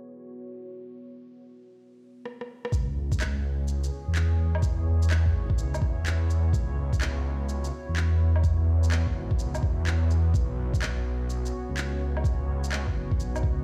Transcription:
Already playing: ambient pad B3 E4 F#4 C#5
2.25 cross-stick
2.41 cross-stick
2.65 cross-stick
2.72 detuned saw bass C#2, ambient pad B3 E4 G#4 C#5, kick, shaker
3.12 kick, shaker
3.20 clap, low woodblock, shaker
3.68 shaker
3.84 shaker
4.08 detuned saw bass E2
4.15 clap, shaker
4.55 low woodblock
4.62 kick, shaker
5.02 shaker
5.11 clap, low woodblock, shaker
5.26 kick
5.35 detuned saw bass G#1
5.50 kick
5.58 detuned saw bass C#2, shaker
5.74 low woodblock, shaker
5.82 detuned saw bass E2, kick
6.06 clap, shaker
6.30 shaker
6.53 detuned saw bass C#2, ambient pad F#4, kick, shaker
6.93 kick, shaker
7.01 clap, low woodblock, shaker
7.49 shaker
7.64 shaker
7.89 detuned saw bass E2
7.96 clap, shaker
8.36 low woodblock
8.44 kick, shaker
8.84 shaker
8.92 clap, low woodblock, shaker
9.07 kick
9.15 detuned saw bass G#1
9.31 kick
9.39 detuned saw bass C#2, shaker
9.55 low woodblock, shaker
9.62 detuned saw bass E2, kick
9.87 clap, shaker
10.11 shaker
10.34 detuned saw bass B1, ambient pad C#4 C#5, kick, shaker
10.74 kick, shaker
10.82 clap, low woodblock, shaker
11.30 shaker
11.46 shaker
11.69 detuned saw bass C#2
11.77 clap, shaker
12.17 low woodblock
12.24 kick, shaker
12.64 shaker
12.72 clap, low woodblock, shaker
12.88 kick
12.96 detuned saw bass F#1
13.11 kick
13.20 detuned saw bass B1, shaker
13.36 low woodblock, shaker
13.43 detuned saw bass C#2, kick

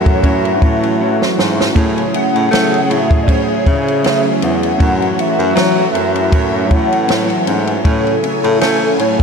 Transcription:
Already playing: baritone saxophone F#2, analog synth pad E3 F#3 F#4, synth keys A3 C#4 E4 F#4 C#5, clean electric guitar C#4 E4 A4, soft synth lead C#5
0.06 kick, ride
0.23 clean electric guitar F#3 C#4 E4 A4, synth keys A3 C#4 E4 F#4 C#5, soft synth lead E5, kick, ride
0.45 ride
0.61 baritone saxophone A2, clean electric guitar C#4 E4 A4, kick, ride
0.83 ride
0.99 clean electric guitar F#3 C#4 E4 A4
1.22 snare
1.37 baritone saxophone G#2, clean electric guitar C#4 E4 A4, snare
1.61 snare
1.75 baritone saxophone A2, analog synth pad C#3 G#4, synth keys A3 C#4 E4 G#4 C#5, clean electric guitar A3 C#4 E4 G#4, kick, hi-hat pedal, ride
1.98 ride
2.14 clean electric guitar C#4 E4 G#4, soft synth lead F#5, ride
2.34 baritone saxophone A2, ride
2.51 baritone saxophone A3, clean electric guitar A3 C#4 E4 G#4, snare, ride
2.74 ride
2.89 baritone saxophone A2, clean electric guitar C#4 E4 G#4, soft synth lead E5, ride
3.11 kick, ride
3.23 synth keys A3 C#4, soft synth lead D5
3.27 clean electric guitar A3 C#4 E4, synth keys E4 G#4 C5, soft synth lead C#5, kick, ride
3.32 clean electric guitar G#4, synth keys C#5
3.66 baritone saxophone C#3, clean electric guitar C#4 E4 G#4, soft synth lead E5, kick, ride
3.88 ride
4.03 clean electric guitar A3 C#4 E4 G#4, snare, ride
4.41 baritone saxophone E2, clean electric guitar C#4 E4 G#4, soft synth lead F#5, ride
4.63 ride
4.78 baritone saxophone F#2, analog synth pad E3 F#4, clean electric guitar F#3 C#4 E4 A4, synth keys A3 C#4 E4 F#4 C#5, kick, ride
5.02 ride
5.17 clean electric guitar C#4 E4 A4, soft synth lead E5, ride
5.39 baritone saxophone F#2, ride
5.55 baritone saxophone F#3, clean electric guitar F#3 C#4 E4 A4, snare, ride
5.93 baritone saxophone F#2, clean electric guitar C#4 E4 A4, ride
6.16 ride
6.30 clean electric guitar F#3 C#4 E4 A4, synth keys A3 C#4 E4 F#4, soft synth lead E5, kick, ride
6.35 synth keys C#5
6.69 baritone saxophone A2, clean electric guitar C#4 E4 A4, soft synth lead F#5, kick, ride
6.92 ride
7.07 clean electric guitar F#3 C#4 E4 A4, snare, ride
7.30 ride
7.46 baritone saxophone G#2, clean electric guitar C#4 E4 A4, ride
7.67 ride
7.84 baritone saxophone A2, analog synth pad C#3 G#5, clean electric guitar A3 C#4 E4, synth keys A3 C#4 E4 C#5 G#5, soft synth lead A4, kick, ride
8.07 ride
8.23 clean electric guitar C#4 E4, ride
8.44 baritone saxophone A2, ride
8.60 clean electric guitar A3 C#4 E4, baritone saxophone A3, snare, ride
8.98 baritone saxophone A2, clean electric guitar C#4 E4 G#4, soft synth lead C#5, ride

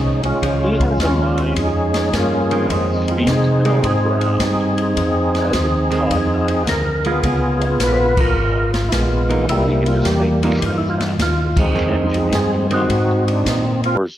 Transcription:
Already playing: tonewheel organ C2 G#3 C#4 D#4
0.23 tonewheel organ C2 G#3 C#4 F4, ride
0.42 tonewheel organ C#2, hollow-body jazz guitar F3 G#3 C#4, kick, ride
0.80 kick, ride
0.99 tonewheel organ D#2 G#3 C#4 F4, kick, snare, hi-hat pedal, ride
1.38 ride
1.55 tonewheel organ F2 D#4 G#4, kick, ride
1.94 snare, ride
2.12 tonewheel organ G2 A#3 C#4 F4, kick, snare, hi-hat pedal, ride
2.51 hollow-body jazz guitar D#3 G#3 C4, ride
2.69 tonewheel organ F2 G#3 C4 D#4, kick, ride
3.08 tonewheel organ F4, ride
3.26 tonewheel organ C3 C4 D#4, kick, snare, hi-hat pedal, ride
3.31 tonewheel organ G#4
3.65 hollow-body jazz guitar D#3 G#3 C4, ride
3.83 tonewheel organ G#2 C4 D#4 G#4, kick, ride
4.21 ride
4.40 tonewheel organ G2, kick, snare, hi-hat pedal, ride
4.78 ride
4.97 tonewheel organ F2, kick, ride
5.35 snare, ride
5.53 tonewheel organ D#2, kick, snare, hi-hat pedal, ride
5.91 hollow-body jazz guitar D#3 G#3 C4, ride
6.10 tonewheel organ F2, kick, ride
6.48 ride
6.67 tonewheel organ D2 A#4, kick, snare, hi-hat pedal, ride
7.05 hollow-body jazz guitar G#3 B3 F4, tonewheel organ B3 F4 G#4, ride
7.23 tonewheel organ C#2, hollow-body jazz guitar G#3 B3 F4, kick, ride
7.61 ride
7.80 tonewheel organ A#1 B4, kick, snare, hi-hat pedal, ride
8.17 tonewheel organ F4 A#4, kick, crash
8.35 tonewheel organ G#1
8.74 snare, ride
8.88 tonewheel organ A#1 E4, snare, hi-hat pedal, ride
8.92 tonewheel organ G#3 B3 F4, kick
9.29 hollow-body jazz guitar E3 A#3 D#4, ride
9.48 tonewheel organ C2 G3 A#3 E4, kick, ride
9.86 tonewheel organ F4, ride
10.05 tonewheel organ E2 G4, kick, snare, hi-hat pedal, ride
10.43 hollow-body jazz guitar E3 A#3 D#4, tonewheel organ F4, ride
10.58 tonewheel organ G2 G4, kick, ride
10.66 tonewheel organ F4
10.78 tonewheel organ E4
10.90 tonewheel organ F4
11.01 snare, ride
11.18 tonewheel organ D#2 F4, kick, snare, hi-hat pedal, ride
11.57 tonewheel organ G#3 C4 D#4, kick, crash
11.75 tonewheel organ F2, hollow-body jazz guitar D#3 G#3 C4
12.14 ride
12.31 tonewheel organ G2 G#4, kick, snare, hi-hat pedal, ride
12.71 hollow-body jazz guitar D#3 G#3 C4, tonewheel organ C4 D#4 F#4, ride
12.89 tonewheel organ G#2, kick, ride
13.28 tonewheel organ D4, ride
13.46 tonewheel organ A#2 D#4, kick, snare, hi-hat pedal, ride
13.84 tonewheel organ C4 F4, ride

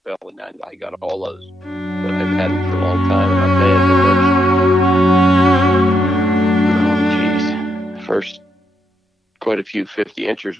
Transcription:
0.58 synth drone F#2 F#3, ambient pad A#3
1.63 horsehead fiddle D4, ambient pad F#4
2.50 ambient pad C#5 F#5
2.69 horsehead fiddle C#4
4.82 ambient pad A3, horsehead fiddle C#4
5.92 horsehead fiddle D4
6.76 ambient pad D5

